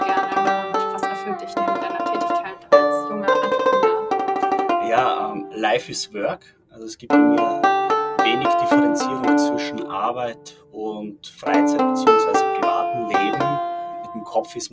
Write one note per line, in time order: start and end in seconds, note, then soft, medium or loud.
0.01 0.08 G4 soft
0.09 0.15 G4 medium
0.17 0.22 G4 soft
0.23 0.30 G4 soft
0.32 0.35 G4 soft
0.36 0.44 G4 soft
0.45 3.86 G3 soft
0.45 0.73 G4 medium
0.74 1.01 A4 medium
1.03 1.37 G4 medium
1.37 1.56 F4 medium
1.57 1.65 F4 medium
1.68 1.74 F4 soft
1.75 1.80 F4 soft
1.82 1.89 F4 soft
1.90 1.98 F4 soft
2.00 2.05 F4 soft
2.06 2.13 F4 soft
2.15 2.20 F4 soft
2.21 2.29 F4 soft
2.30 2.37 F4 soft
2.72 6.05 D3 soft
2.72 3.26 D5 medium
3.28 3.34 C5 medium
3.35 3.42 C5 soft
3.43 3.50 C5 medium
3.52 3.58 C5 soft
3.59 3.65 C5 soft
3.66 3.71 C5 soft
3.73 3.81 C5 medium
3.83 4.11 A4 medium
4.11 4.18 G4 medium
4.19 4.27 G4 soft
4.28 4.35 G4 soft
4.36 4.41 G4 soft
4.43 4.50 G4 soft
4.52 4.58 G4 soft
4.59 4.66 G4 soft
4.69 4.95 F4 medium
4.98 6.55 G4 medium
7.10 9.22 D3 soft
7.10 7.37 D4 medium
7.38 7.62 F4 medium
7.63 7.88 G4 medium
7.90 8.15 A4 medium
8.19 8.43 G4 medium
8.45 8.70 F4 medium
8.71 8.96 D4 medium
9.00 9.25 C4 medium
9.24 11.45 D3 soft
9.24 10.90 D4 medium
11.46 14.62 D3 soft
11.54 11.78 D4 medium
11.79 12.04 C4 medium
12.07 12.31 A4 medium
12.34 12.59 G4 medium
12.63 13.12 F4 medium
13.14 13.32 G4 medium
13.33 13.40 G4 medium
13.40 14.62 F4 medium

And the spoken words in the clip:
gerne und was erfüllt dich neben deiner Tätigkeit als junger Entrepreneur? Ja, ähm, Life is Work. Also es gibt bei mir wenig Differenzierung zwischen Arbeit und Freizeit bzw. privaten Leben mit dem Kopf ist